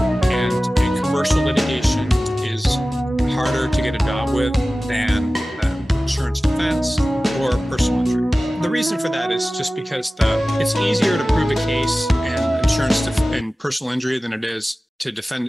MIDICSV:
0, 0, Header, 1, 5, 480
1, 0, Start_track
1, 0, Key_signature, 4, "minor"
1, 0, Tempo, 539568
1, 684, Time_signature, 7, 3, 24, 8
1, 11936, End_track
2, 0, Start_track
2, 0, Title_t, "Analog synth lead"
2, 0, Program_c, 0, 81
2, 74, Note_on_c, 0, 75, 90
2, 186, Note_off_c, 0, 75, 0
2, 191, Note_on_c, 0, 73, 93
2, 297, Note_on_c, 0, 71, 93
2, 310, Note_off_c, 0, 73, 0
2, 665, Note_off_c, 0, 71, 0
2, 671, Note_on_c, 0, 71, 91
2, 916, Note_on_c, 0, 73, 94
2, 930, Note_off_c, 0, 71, 0
2, 1036, Note_on_c, 0, 75, 90
2, 1049, Note_off_c, 0, 73, 0
2, 1159, Note_off_c, 0, 75, 0
2, 1164, Note_on_c, 0, 75, 79
2, 1386, Note_off_c, 0, 75, 0
2, 2369, Note_on_c, 0, 59, 86
2, 3082, Note_on_c, 0, 63, 88
2, 3095, Note_off_c, 0, 59, 0
2, 3562, Note_off_c, 0, 63, 0
2, 3571, Note_on_c, 0, 61, 90
2, 4059, Note_on_c, 0, 59, 75
2, 4072, Note_off_c, 0, 61, 0
2, 4772, Note_off_c, 0, 59, 0
2, 5728, Note_on_c, 0, 63, 100
2, 6174, Note_off_c, 0, 63, 0
2, 6224, Note_on_c, 0, 61, 85
2, 6663, Note_off_c, 0, 61, 0
2, 6939, Note_on_c, 0, 59, 77
2, 7410, Note_on_c, 0, 63, 87
2, 7424, Note_off_c, 0, 59, 0
2, 7649, Note_off_c, 0, 63, 0
2, 7654, Note_on_c, 0, 63, 79
2, 7874, Note_off_c, 0, 63, 0
2, 7886, Note_on_c, 0, 64, 84
2, 8110, Note_off_c, 0, 64, 0
2, 8133, Note_on_c, 0, 66, 90
2, 8815, Note_off_c, 0, 66, 0
2, 9086, Note_on_c, 0, 73, 96
2, 9533, Note_off_c, 0, 73, 0
2, 9576, Note_on_c, 0, 71, 87
2, 9795, Note_off_c, 0, 71, 0
2, 9817, Note_on_c, 0, 69, 93
2, 10137, Note_off_c, 0, 69, 0
2, 10137, Note_on_c, 0, 68, 93
2, 10296, Note_on_c, 0, 71, 90
2, 10309, Note_off_c, 0, 68, 0
2, 10773, Note_on_c, 0, 76, 103
2, 10787, Note_off_c, 0, 71, 0
2, 11488, Note_off_c, 0, 76, 0
2, 11936, End_track
3, 0, Start_track
3, 0, Title_t, "Tine electric piano"
3, 0, Program_c, 1, 4
3, 0, Note_on_c, 1, 63, 80
3, 102, Note_off_c, 1, 63, 0
3, 197, Note_on_c, 1, 66, 92
3, 486, Note_off_c, 1, 66, 0
3, 680, Note_on_c, 1, 63, 80
3, 824, Note_off_c, 1, 63, 0
3, 920, Note_on_c, 1, 61, 78
3, 1064, Note_off_c, 1, 61, 0
3, 1160, Note_on_c, 1, 63, 72
3, 1304, Note_off_c, 1, 63, 0
3, 1399, Note_on_c, 1, 61, 86
3, 1544, Note_off_c, 1, 61, 0
3, 1640, Note_on_c, 1, 63, 76
3, 1784, Note_off_c, 1, 63, 0
3, 1879, Note_on_c, 1, 66, 92
3, 2167, Note_off_c, 1, 66, 0
3, 2357, Note_on_c, 1, 61, 58
3, 2502, Note_off_c, 1, 61, 0
3, 2599, Note_on_c, 1, 59, 55
3, 2743, Note_off_c, 1, 59, 0
3, 2845, Note_on_c, 1, 63, 59
3, 3131, Note_off_c, 1, 63, 0
3, 3324, Note_on_c, 1, 61, 54
3, 3467, Note_off_c, 1, 61, 0
3, 3562, Note_on_c, 1, 64, 62
3, 3706, Note_off_c, 1, 64, 0
3, 3801, Note_on_c, 1, 68, 62
3, 3945, Note_off_c, 1, 68, 0
3, 4037, Note_on_c, 1, 61, 62
3, 4183, Note_off_c, 1, 61, 0
3, 4280, Note_on_c, 1, 59, 59
3, 4425, Note_off_c, 1, 59, 0
3, 4522, Note_on_c, 1, 63, 55
3, 4810, Note_off_c, 1, 63, 0
3, 5007, Note_on_c, 1, 61, 62
3, 5150, Note_off_c, 1, 61, 0
3, 5250, Note_on_c, 1, 64, 66
3, 5392, Note_off_c, 1, 64, 0
3, 5493, Note_on_c, 1, 68, 62
3, 5634, Note_off_c, 1, 68, 0
3, 5731, Note_on_c, 1, 61, 68
3, 5873, Note_off_c, 1, 61, 0
3, 5973, Note_on_c, 1, 59, 64
3, 6115, Note_off_c, 1, 59, 0
3, 6214, Note_on_c, 1, 63, 61
3, 6499, Note_off_c, 1, 63, 0
3, 6691, Note_on_c, 1, 61, 63
3, 6834, Note_off_c, 1, 61, 0
3, 6934, Note_on_c, 1, 63, 72
3, 7076, Note_off_c, 1, 63, 0
3, 7172, Note_on_c, 1, 66, 61
3, 7315, Note_off_c, 1, 66, 0
3, 9088, Note_on_c, 1, 64, 79
3, 9232, Note_off_c, 1, 64, 0
3, 9326, Note_on_c, 1, 61, 75
3, 9471, Note_off_c, 1, 61, 0
3, 9562, Note_on_c, 1, 63, 76
3, 9707, Note_off_c, 1, 63, 0
3, 9801, Note_on_c, 1, 61, 81
3, 9946, Note_off_c, 1, 61, 0
3, 10041, Note_on_c, 1, 63, 80
3, 10186, Note_off_c, 1, 63, 0
3, 10283, Note_on_c, 1, 64, 83
3, 10571, Note_off_c, 1, 64, 0
3, 10761, Note_on_c, 1, 64, 78
3, 10906, Note_off_c, 1, 64, 0
3, 11004, Note_on_c, 1, 61, 74
3, 11148, Note_off_c, 1, 61, 0
3, 11244, Note_on_c, 1, 63, 74
3, 11388, Note_off_c, 1, 63, 0
3, 11484, Note_on_c, 1, 61, 75
3, 11627, Note_off_c, 1, 61, 0
3, 11723, Note_on_c, 1, 63, 72
3, 11866, Note_off_c, 1, 63, 0
3, 11936, End_track
4, 0, Start_track
4, 0, Title_t, "Upright bass"
4, 0, Program_c, 2, 32
4, 0, Note_on_c, 2, 35, 96
4, 166, Note_off_c, 2, 35, 0
4, 204, Note_on_c, 2, 35, 93
4, 606, Note_off_c, 2, 35, 0
4, 683, Note_on_c, 2, 42, 93
4, 1086, Note_off_c, 2, 42, 0
4, 1160, Note_on_c, 2, 39, 88
4, 1563, Note_off_c, 2, 39, 0
4, 1639, Note_on_c, 2, 32, 91
4, 1842, Note_off_c, 2, 32, 0
4, 1875, Note_on_c, 2, 44, 103
4, 2280, Note_off_c, 2, 44, 0
4, 2353, Note_on_c, 2, 37, 80
4, 2759, Note_off_c, 2, 37, 0
4, 2835, Note_on_c, 2, 37, 69
4, 3241, Note_off_c, 2, 37, 0
4, 3317, Note_on_c, 2, 37, 67
4, 3520, Note_off_c, 2, 37, 0
4, 3557, Note_on_c, 2, 37, 71
4, 3962, Note_off_c, 2, 37, 0
4, 4041, Note_on_c, 2, 32, 70
4, 4445, Note_off_c, 2, 32, 0
4, 4520, Note_on_c, 2, 40, 65
4, 4925, Note_off_c, 2, 40, 0
4, 5004, Note_on_c, 2, 35, 67
4, 5206, Note_off_c, 2, 35, 0
4, 5246, Note_on_c, 2, 37, 77
4, 5649, Note_off_c, 2, 37, 0
4, 5728, Note_on_c, 2, 35, 80
4, 6130, Note_off_c, 2, 35, 0
4, 6209, Note_on_c, 2, 35, 70
4, 6612, Note_off_c, 2, 35, 0
4, 6687, Note_on_c, 2, 35, 73
4, 6889, Note_off_c, 2, 35, 0
4, 6926, Note_on_c, 2, 35, 73
4, 7330, Note_off_c, 2, 35, 0
4, 9085, Note_on_c, 2, 33, 103
4, 9891, Note_off_c, 2, 33, 0
4, 10043, Note_on_c, 2, 33, 91
4, 10648, Note_off_c, 2, 33, 0
4, 10764, Note_on_c, 2, 40, 97
4, 11167, Note_off_c, 2, 40, 0
4, 11241, Note_on_c, 2, 33, 89
4, 11644, Note_off_c, 2, 33, 0
4, 11719, Note_on_c, 2, 33, 87
4, 11921, Note_off_c, 2, 33, 0
4, 11936, End_track
5, 0, Start_track
5, 0, Title_t, "Drums"
5, 203, Note_on_c, 9, 36, 100
5, 206, Note_on_c, 9, 42, 86
5, 207, Note_on_c, 9, 82, 47
5, 292, Note_off_c, 9, 36, 0
5, 295, Note_off_c, 9, 42, 0
5, 296, Note_off_c, 9, 82, 0
5, 448, Note_on_c, 9, 42, 66
5, 537, Note_off_c, 9, 42, 0
5, 682, Note_on_c, 9, 36, 106
5, 684, Note_on_c, 9, 42, 85
5, 685, Note_on_c, 9, 82, 59
5, 771, Note_off_c, 9, 36, 0
5, 773, Note_off_c, 9, 42, 0
5, 774, Note_off_c, 9, 82, 0
5, 924, Note_on_c, 9, 42, 69
5, 1013, Note_off_c, 9, 42, 0
5, 1162, Note_on_c, 9, 36, 80
5, 1164, Note_on_c, 9, 42, 70
5, 1251, Note_off_c, 9, 36, 0
5, 1253, Note_off_c, 9, 42, 0
5, 1399, Note_on_c, 9, 38, 120
5, 1399, Note_on_c, 9, 42, 88
5, 1409, Note_on_c, 9, 82, 45
5, 1488, Note_off_c, 9, 38, 0
5, 1488, Note_off_c, 9, 42, 0
5, 1498, Note_off_c, 9, 82, 0
5, 1638, Note_on_c, 9, 36, 81
5, 1639, Note_on_c, 9, 42, 66
5, 1727, Note_off_c, 9, 36, 0
5, 1728, Note_off_c, 9, 42, 0
5, 1875, Note_on_c, 9, 42, 88
5, 1877, Note_on_c, 9, 36, 101
5, 1888, Note_on_c, 9, 82, 49
5, 1964, Note_off_c, 9, 42, 0
5, 1966, Note_off_c, 9, 36, 0
5, 1977, Note_off_c, 9, 82, 0
5, 2112, Note_on_c, 9, 42, 63
5, 2130, Note_on_c, 9, 82, 20
5, 2201, Note_off_c, 9, 42, 0
5, 2219, Note_off_c, 9, 82, 0
5, 2352, Note_on_c, 9, 42, 56
5, 2356, Note_on_c, 9, 36, 78
5, 2441, Note_off_c, 9, 42, 0
5, 2445, Note_off_c, 9, 36, 0
5, 2596, Note_on_c, 9, 42, 44
5, 2685, Note_off_c, 9, 42, 0
5, 2835, Note_on_c, 9, 42, 45
5, 2836, Note_on_c, 9, 36, 58
5, 2924, Note_off_c, 9, 42, 0
5, 2925, Note_off_c, 9, 36, 0
5, 3074, Note_on_c, 9, 37, 81
5, 3074, Note_on_c, 9, 42, 67
5, 3163, Note_off_c, 9, 37, 0
5, 3163, Note_off_c, 9, 42, 0
5, 3314, Note_on_c, 9, 42, 45
5, 3317, Note_on_c, 9, 36, 61
5, 3403, Note_off_c, 9, 42, 0
5, 3406, Note_off_c, 9, 36, 0
5, 3555, Note_on_c, 9, 42, 60
5, 3558, Note_on_c, 9, 36, 84
5, 3644, Note_off_c, 9, 42, 0
5, 3647, Note_off_c, 9, 36, 0
5, 3798, Note_on_c, 9, 42, 45
5, 3887, Note_off_c, 9, 42, 0
5, 4041, Note_on_c, 9, 42, 63
5, 4042, Note_on_c, 9, 36, 75
5, 4130, Note_off_c, 9, 42, 0
5, 4131, Note_off_c, 9, 36, 0
5, 4284, Note_on_c, 9, 42, 50
5, 4373, Note_off_c, 9, 42, 0
5, 4521, Note_on_c, 9, 42, 50
5, 4522, Note_on_c, 9, 36, 61
5, 4610, Note_off_c, 9, 42, 0
5, 4611, Note_off_c, 9, 36, 0
5, 4760, Note_on_c, 9, 37, 94
5, 4760, Note_on_c, 9, 42, 67
5, 4849, Note_off_c, 9, 37, 0
5, 4849, Note_off_c, 9, 42, 0
5, 5001, Note_on_c, 9, 42, 50
5, 5004, Note_on_c, 9, 36, 60
5, 5090, Note_off_c, 9, 42, 0
5, 5093, Note_off_c, 9, 36, 0
5, 5244, Note_on_c, 9, 42, 63
5, 5246, Note_on_c, 9, 36, 82
5, 5333, Note_off_c, 9, 42, 0
5, 5335, Note_off_c, 9, 36, 0
5, 5488, Note_on_c, 9, 42, 50
5, 5577, Note_off_c, 9, 42, 0
5, 5726, Note_on_c, 9, 42, 63
5, 5727, Note_on_c, 9, 36, 83
5, 5815, Note_off_c, 9, 42, 0
5, 5816, Note_off_c, 9, 36, 0
5, 5968, Note_on_c, 9, 42, 54
5, 6057, Note_off_c, 9, 42, 0
5, 6208, Note_on_c, 9, 36, 67
5, 6211, Note_on_c, 9, 42, 49
5, 6297, Note_off_c, 9, 36, 0
5, 6300, Note_off_c, 9, 42, 0
5, 6446, Note_on_c, 9, 38, 91
5, 6446, Note_on_c, 9, 42, 69
5, 6535, Note_off_c, 9, 38, 0
5, 6535, Note_off_c, 9, 42, 0
5, 6687, Note_on_c, 9, 36, 59
5, 6687, Note_on_c, 9, 42, 47
5, 6775, Note_off_c, 9, 42, 0
5, 6776, Note_off_c, 9, 36, 0
5, 6926, Note_on_c, 9, 42, 58
5, 6927, Note_on_c, 9, 36, 85
5, 7015, Note_off_c, 9, 42, 0
5, 7016, Note_off_c, 9, 36, 0
5, 7166, Note_on_c, 9, 42, 47
5, 7255, Note_off_c, 9, 42, 0
5, 7406, Note_on_c, 9, 49, 68
5, 7407, Note_on_c, 9, 36, 85
5, 7495, Note_off_c, 9, 49, 0
5, 7496, Note_off_c, 9, 36, 0
5, 9086, Note_on_c, 9, 36, 104
5, 9086, Note_on_c, 9, 51, 80
5, 9175, Note_off_c, 9, 36, 0
5, 9175, Note_off_c, 9, 51, 0
5, 9329, Note_on_c, 9, 51, 65
5, 9418, Note_off_c, 9, 51, 0
5, 9568, Note_on_c, 9, 38, 32
5, 9568, Note_on_c, 9, 51, 65
5, 9657, Note_off_c, 9, 38, 0
5, 9657, Note_off_c, 9, 51, 0
5, 9806, Note_on_c, 9, 38, 111
5, 9806, Note_on_c, 9, 51, 83
5, 9894, Note_off_c, 9, 38, 0
5, 9894, Note_off_c, 9, 51, 0
5, 10045, Note_on_c, 9, 36, 78
5, 10046, Note_on_c, 9, 51, 58
5, 10134, Note_off_c, 9, 36, 0
5, 10135, Note_off_c, 9, 51, 0
5, 10286, Note_on_c, 9, 38, 35
5, 10286, Note_on_c, 9, 51, 79
5, 10375, Note_off_c, 9, 38, 0
5, 10375, Note_off_c, 9, 51, 0
5, 10526, Note_on_c, 9, 51, 60
5, 10615, Note_off_c, 9, 51, 0
5, 10763, Note_on_c, 9, 51, 71
5, 10764, Note_on_c, 9, 36, 103
5, 10852, Note_off_c, 9, 51, 0
5, 10853, Note_off_c, 9, 36, 0
5, 11004, Note_on_c, 9, 51, 62
5, 11093, Note_off_c, 9, 51, 0
5, 11241, Note_on_c, 9, 51, 59
5, 11242, Note_on_c, 9, 36, 85
5, 11330, Note_off_c, 9, 51, 0
5, 11331, Note_off_c, 9, 36, 0
5, 11477, Note_on_c, 9, 38, 118
5, 11477, Note_on_c, 9, 51, 87
5, 11566, Note_off_c, 9, 38, 0
5, 11566, Note_off_c, 9, 51, 0
5, 11718, Note_on_c, 9, 51, 67
5, 11720, Note_on_c, 9, 36, 77
5, 11807, Note_off_c, 9, 51, 0
5, 11809, Note_off_c, 9, 36, 0
5, 11936, End_track
0, 0, End_of_file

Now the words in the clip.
and, and commercial litigation is harder to get a job with than, than insurance defense or personal injury. The reason for that is just because the it's easier to prove a case in insurance def- and personal injury than it is to defend.